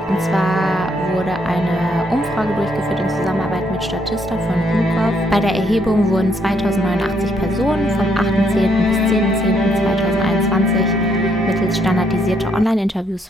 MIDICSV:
0, 0, Header, 1, 4, 480
1, 0, Start_track
1, 0, Tempo, 500000
1, 12133, End_track
2, 0, Start_track
2, 0, Title_t, "Synth texture"
2, 0, Program_c, 0, 99
2, 0, Note_on_c, 0, 69, 75
2, 4106, Note_on_c, 0, 67, 76
2, 4124, Note_off_c, 0, 69, 0
2, 12133, Note_off_c, 0, 67, 0
2, 12133, End_track
3, 0, Start_track
3, 0, Title_t, "Cello"
3, 0, Program_c, 1, 42
3, 77, Note_on_c, 1, 52, 95
3, 537, Note_off_c, 1, 52, 0
3, 579, Note_on_c, 1, 50, 78
3, 1097, Note_on_c, 1, 52, 93
3, 1111, Note_off_c, 1, 50, 0
3, 2110, Note_on_c, 1, 50, 81
3, 2125, Note_off_c, 1, 52, 0
3, 3610, Note_off_c, 1, 50, 0
3, 4108, Note_on_c, 1, 52, 105
3, 5580, Note_off_c, 1, 52, 0
3, 6148, Note_on_c, 1, 55, 80
3, 7106, Note_off_c, 1, 55, 0
3, 7161, Note_on_c, 1, 55, 98
3, 8163, Note_on_c, 1, 57, 104
3, 8177, Note_off_c, 1, 55, 0
3, 9178, Note_on_c, 1, 55, 93
3, 9192, Note_off_c, 1, 57, 0
3, 10173, Note_on_c, 1, 53, 87
3, 10187, Note_off_c, 1, 55, 0
3, 11171, Note_on_c, 1, 52, 71
3, 11185, Note_off_c, 1, 53, 0
3, 11929, Note_off_c, 1, 52, 0
3, 12133, End_track
4, 0, Start_track
4, 0, Title_t, "Synth drone"
4, 0, Program_c, 2, 95
4, 0, Note_on_c, 2, 33, 78
4, 0, Note_on_c, 2, 45, 72
4, 4084, Note_off_c, 2, 45, 0
4, 4087, Note_off_c, 2, 33, 0
4, 4095, Note_on_c, 2, 45, 74
4, 4098, Note_on_c, 2, 33, 83
4, 12133, Note_off_c, 2, 33, 0
4, 12133, Note_off_c, 2, 45, 0
4, 12133, End_track
0, 0, End_of_file